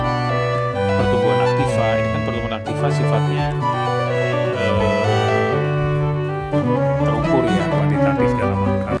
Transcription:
0.00 0.76 B2 soft
0.00 0.32 D4 soft
0.00 0.77 D5 medium
0.05 0.31 F#5 soft
0.29 0.76 B3 soft
0.29 0.54 E5 medium
0.53 0.77 D5 medium
0.75 1.20 G2 medium
0.75 1.20 B4 soft
0.75 1.70 B4 medium
0.75 0.90 G5 medium
0.89 1.01 E5 medium
0.99 1.24 F#5 medium
1.23 1.73 B2 soft
1.23 1.70 B4 soft
1.23 1.45 G5 medium
1.46 1.51 A5 medium
1.59 1.69 G5 medium
1.70 2.47 A2 soft
1.70 2.41 C#5 soft
1.70 2.45 C#5 soft
1.70 2.41 E5 medium
2.66 3.63 D3 soft
2.66 2.81 D4 soft
2.66 3.58 A4 soft
2.66 2.71 F#5 medium
2.79 2.92 F#4 soft
2.79 2.89 D5 soft
2.90 3.05 A4 soft
2.90 3.13 E5 soft
3.03 3.15 D5 soft
3.14 3.28 A4 soft
3.14 3.37 F#5 medium
3.27 3.40 F#4 soft
3.37 3.52 D4 soft
3.37 3.45 A5 medium
3.51 3.62 F#4 soft
3.61 4.55 B2 soft
3.61 3.76 D4 soft
3.61 4.08 D5 soft
3.61 3.73 B5 medium
3.74 3.88 F#4 soft
3.74 3.87 G5 medium
3.85 4.01 B4 soft
3.85 4.08 F#5 soft
3.99 4.12 D5 soft
4.08 4.23 B4 soft
4.08 4.55 C#5 medium
4.08 4.34 E5 medium
4.22 4.35 F#4 soft
4.32 4.46 D4 soft
4.32 4.55 D5 medium
4.44 4.55 F#4 soft
4.56 5.00 G2 medium
4.56 5.05 B4 medium
4.56 4.64 B4 soft
4.56 4.71 E5 medium
4.69 4.79 D5 medium
4.79 4.88 A4 soft
4.79 5.06 E5 medium
5.03 5.55 A2 soft
5.03 5.55 G4 soft
5.03 5.54 A4 medium
5.03 5.30 F#5 medium
5.28 5.54 E5 medium
5.52 6.32 D3 soft
5.52 6.28 F#4 soft
5.52 5.99 F#4 soft
5.52 6.28 D5 soft
6.03 6.15 A4 soft
6.17 6.30 F#4 soft
6.29 6.52 G4 soft
6.52 6.58 D3 medium
6.52 6.64 D4 medium
6.52 6.58 D4 medium
6.52 6.64 D5 medium
6.64 6.77 B2 soft
6.64 6.77 B3 soft
6.64 6.78 B4 soft
6.76 6.99 C#3 soft
6.76 7.01 C#4 soft
6.76 7.01 C#5 medium
7.00 7.08 D3 soft
7.00 7.24 D4 soft
7.00 7.23 D4 medium
7.00 7.23 D5 medium
7.23 7.47 E3 soft
7.23 7.49 E4 medium
7.23 7.31 E4 soft
7.23 7.31 E5 soft
7.47 7.58 F#3 medium
7.47 7.61 F#4 medium
7.47 7.60 F#4 medium
7.47 7.59 F#5 medium
7.59 7.72 E3 soft
7.59 7.70 E4 soft
7.59 7.73 E4 soft
7.59 7.65 E5 medium
7.71 7.97 D3 soft
7.71 7.79 D4 soft
7.71 7.95 D4 soft
7.71 7.79 D5 medium
7.94 8.18 C#3 soft
7.94 8.17 C#4 soft
7.94 8.20 C#4 medium
7.94 8.18 C#5 medium
8.18 8.42 B2 soft
8.18 8.26 B3 soft
8.18 8.41 B3 soft
8.18 8.42 B4 medium
8.42 8.84 G2 soft
8.42 8.50 B3 soft
8.42 8.50 G4 soft
8.42 8.47 D5 medium
8.54 8.66 B4 medium
8.65 8.74 B3 soft
8.65 8.74 G4 soft
8.65 8.88 C#5 medium
8.88 8.97 D2 soft
8.88 8.97 C4 soft
8.88 8.97 F#4 soft
8.88 8.97 D5 medium

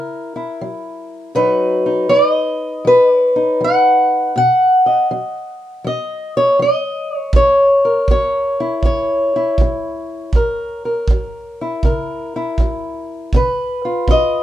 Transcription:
0.00 0.55 C#3 medium
0.00 0.35 E4 soft
0.00 1.31 A#4 soft
0.36 1.32 E4 soft
0.61 1.30 F#3 medium
1.35 2.05 B2 medium
1.35 2.09 F#3 soft
1.35 1.86 D#4 medium
1.35 2.84 B4 loud
1.86 3.35 D#4 soft
2.09 2.79 F#3 medium
2.09 2.29 D5 medium
2.29 3.06 D#5 medium
2.85 3.54 F#3 medium
2.85 4.36 B4 loud
3.06 3.19 D5 medium
3.19 3.59 C#5 medium
3.36 4.32 D#4 soft
3.61 4.30 F#3 medium
3.61 4.36 F#5 loud
4.36 5.05 B2 medium
4.36 5.86 F#5 loud
4.86 5.85 D#5 soft
5.11 5.80 F#3 medium
5.84 6.54 F#3 medium
5.84 6.35 D#5 medium
6.37 6.60 C#5 medium
6.59 7.29 F#3 medium
6.59 7.16 D#5 medium
7.16 7.35 C#5 medium
7.33 8.04 F#2 medium
7.33 8.10 C#5 medium
7.33 kick medium
7.85 10.31 A#4 soft
8.08 8.80 F#3 medium
8.08 8.84 C#5 medium
8.08 kick medium
8.60 9.34 E4 soft
8.83 9.54 C#3 medium
8.83 11.84 C#5 medium
8.83 kick medium
9.36 10.32 E4 soft
9.58 10.30 F#3 medium
9.58 kick medium
10.33 11.04 F#2 medium
10.33 10.84 A#4 medium
10.33 kick medium
10.85 11.84 A#4 soft
11.08 11.79 F#3 medium
11.08 kick medium
11.61 12.35 E4 soft
11.83 12.54 C#3 medium
11.83 13.31 A#4 soft
11.83 kick medium
12.36 13.31 E4 soft
12.58 13.29 F#3 medium
12.58 kick medium
13.33 14.04 C#3 medium
13.33 14.43 B4 medium
13.33 kick medium
13.85 14.43 F4 soft
14.08 14.43 C#4 medium
14.08 14.43 D#5 medium
14.08 kick medium

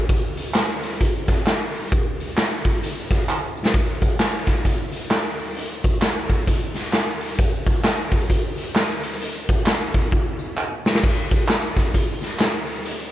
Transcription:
0.09 kick loud
0.09 closed hi-hat medium
0.37 closed hi-hat medium
0.37 tambourine medium
0.54 snare loud
0.54 clap loud
0.54 closed hi-hat medium
0.54 tambourine loud
0.70 closed hi-hat medium
0.83 snare soft
0.83 closed hi-hat medium
1.01 kick medium
1.01 closed hi-hat medium
1.01 tambourine soft
1.28 kick medium
1.28 snare soft
1.28 closed hi-hat medium
1.28 tambourine medium
1.37 closed hi-hat soft
1.46 snare medium
1.46 clap medium
1.46 closed hi-hat medium
1.46 tambourine medium
1.74 open hi-hat medium
1.74 tambourine medium
1.92 kick loud
1.92 closed hi-hat loud
1.92 tambourine soft
2.20 closed hi-hat medium
2.20 tambourine medium
2.37 snare loud
2.37 clap loud
2.37 closed hi-hat medium
2.37 tambourine loud
2.65 kick medium
2.65 closed hi-hat medium
2.65 tambourine soft
2.83 closed hi-hat medium
2.83 tambourine soft
3.11 kick medium
3.11 snare soft
3.11 closed hi-hat medium
3.11 tambourine medium
3.29 clap medium
3.29 tambourine medium
3.57 tambourine medium
3.65 snare medium
3.74 kick loud
3.74 closed hi-hat medium
4.02 kick medium
4.02 closed hi-hat medium
4.02 tambourine medium
4.20 snare loud
4.20 clap medium
4.20 closed hi-hat medium
4.20 tambourine loud
4.47 kick medium
4.47 snare soft
4.47 closed hi-hat medium
4.47 tambourine soft
4.65 kick medium
4.65 closed hi-hat medium
4.65 tambourine soft
4.92 closed hi-hat medium
4.92 tambourine medium
5.11 snare loud
5.11 clap medium
5.11 closed hi-hat medium
5.11 tambourine medium
5.39 open hi-hat medium
5.39 tambourine medium
5.57 closed hi-hat loud
5.84 kick medium
5.84 closed hi-hat medium
5.84 tambourine medium
6.02 snare loud
6.02 clap loud
6.02 closed hi-hat medium
6.02 tambourine loud
6.29 kick medium
6.29 closed hi-hat medium
6.29 tambourine soft
6.47 kick medium
6.47 closed hi-hat loud
6.47 tambourine soft
6.75 snare soft
6.75 closed hi-hat medium
6.75 tambourine medium
6.93 snare medium
6.93 clap medium
6.93 closed hi-hat medium
6.93 tambourine medium
7.21 closed hi-hat medium
7.21 tambourine medium
7.30 closed hi-hat soft
7.37 kick loud
7.37 closed hi-hat loud
7.37 tambourine soft
7.67 kick medium
7.67 closed hi-hat medium
7.67 tambourine medium
7.84 snare loud
7.84 clap loud
7.84 closed hi-hat medium
7.84 tambourine loud
8.12 kick medium
8.12 closed hi-hat medium
8.12 tambourine soft
8.20 closed hi-hat medium
8.30 kick medium
8.30 closed hi-hat medium
8.30 tambourine soft
8.56 closed hi-hat medium
8.56 tambourine medium
8.75 snare loud
8.75 clap medium
8.75 closed hi-hat medium
8.75 tambourine medium
9.03 closed hi-hat medium
9.03 tambourine medium
9.20 closed hi-hat loud
9.20 tambourine soft
9.49 kick loud
9.49 closed hi-hat medium
9.49 tambourine medium
9.66 snare loud
9.66 clap loud
9.66 closed hi-hat medium
9.66 tambourine loud
9.94 kick medium
9.94 closed hi-hat medium
10.12 kick medium
10.12 tambourine soft
10.39 tambourine medium
10.57 clap medium
10.57 tambourine medium
10.85 snare loud
10.85 tambourine medium
10.95 snare medium
11.02 kick loud
11.02 crash medium
11.02 tambourine soft
11.31 kick loud
11.31 closed hi-hat medium
11.31 tambourine medium
11.48 snare loud
11.48 clap loud
11.48 closed hi-hat medium
11.48 tambourine loud
11.77 kick medium
11.77 snare soft
11.77 closed hi-hat medium
11.77 tambourine soft
11.94 kick medium
11.94 closed hi-hat medium
11.94 tambourine soft
12.21 snare soft
12.21 closed hi-hat medium
12.21 tambourine medium
12.39 snare loud
12.39 clap medium
12.39 closed hi-hat medium
12.39 tambourine medium
12.67 open hi-hat medium
12.67 tambourine medium
12.83 closed hi-hat medium
12.83 tambourine soft

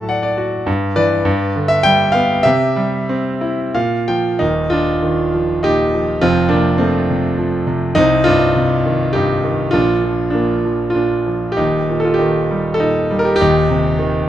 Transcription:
0.00 0.64 A2 medium
0.00 0.35 F#3 medium
0.00 0.36 F#4 medium
0.00 0.65 A4 medium
0.00 0.09 F#5 medium
0.00 0.69 A5 medium
0.09 0.21 D5 medium
0.09 0.23 F#5 medium
0.23 0.64 D5 medium
0.38 0.66 F#4 medium
0.66 1.23 G2 medium
0.96 1.25 E3 medium
0.96 1.81 B4 medium
0.96 1.73 D5 medium
1.25 2.42 G2 medium
1.56 2.43 D3 medium
1.68 1.85 E5 loud
1.83 2.44 G3 medium
1.83 2.15 G5 loud
2.12 2.45 B3 medium
2.12 2.46 F5 medium
2.43 3.71 C3 medium
2.43 3.71 G4 medium
2.43 3.70 E5 loud
2.76 3.72 G3 medium
3.09 3.73 C4 medium
3.41 3.74 E4 medium
3.74 4.38 A#2 medium
3.74 4.06 F5 medium
4.08 4.39 F3 medium
4.08 4.38 G5 medium
4.39 6.19 D#1 medium
4.39 6.19 D#2 medium
4.39 4.69 A#3 medium
4.39 4.72 D#4 medium
4.70 5.63 A#2 soft
4.70 5.30 D4 medium
4.70 5.28 F4 medium
5.03 6.19 D#3 medium
5.34 5.92 F3 soft
5.63 6.21 A#2 soft
5.63 6.18 D#4 medium
5.63 6.24 G4 medium
5.94 6.22 F3 medium
6.21 7.93 F1 medium
6.21 7.93 F2 medium
6.21 6.49 C4 medium
6.21 6.52 F4 loud
6.49 7.09 C3 medium
6.49 6.77 A#3 medium
6.49 6.80 D4 medium
6.78 7.37 F3 medium
6.78 7.64 A3 medium
6.78 7.63 C4 medium
7.10 7.65 C3 medium
7.39 7.95 F3 medium
7.67 7.96 C3 medium
7.95 9.70 C2 medium
7.95 8.25 C4 medium
7.95 8.26 D#4 loud
8.24 9.13 G2 medium
8.24 8.81 D4 medium
8.24 8.80 F4 loud
8.56 9.71 C3 medium
8.85 9.43 D#3 medium
9.13 9.72 G2 medium
9.13 9.71 D#4 medium
9.13 9.75 G4 medium
9.44 9.73 D#3 medium
9.71 11.55 A#1 medium
9.71 10.33 A#2 medium
9.71 10.29 D4 medium
9.71 10.35 F4 medium
10.04 10.64 F3 soft
10.30 10.92 A#3 medium
10.30 10.93 D4 medium
10.35 10.94 A#2 soft
10.65 11.25 F3 soft
10.90 11.58 F4 medium
10.95 11.57 A#2 soft
10.95 11.54 D4 medium
11.27 11.58 F3 soft
11.52 12.04 G4 medium
11.57 13.36 D#1 medium
11.57 13.37 D#2 medium
11.57 12.01 D#4 medium
11.90 12.80 A#2 soft
12.00 12.18 A4 medium
12.05 12.19 F4 medium
12.14 12.80 G4 medium
12.19 13.37 D#3 medium
12.19 12.76 D#4 medium
12.51 13.09 G3 soft
12.74 13.24 A4 medium
12.80 13.39 A#2 soft
12.80 13.22 D#4 medium
13.11 13.40 G3 medium
13.19 13.38 A#4 medium
13.25 13.34 G4 medium
13.36 14.28 G4 loud
13.40 14.28 D#1 medium
13.40 14.28 D#2 medium
13.40 14.28 D#4 medium
13.70 14.28 C3 medium
13.99 14.28 D#3 medium

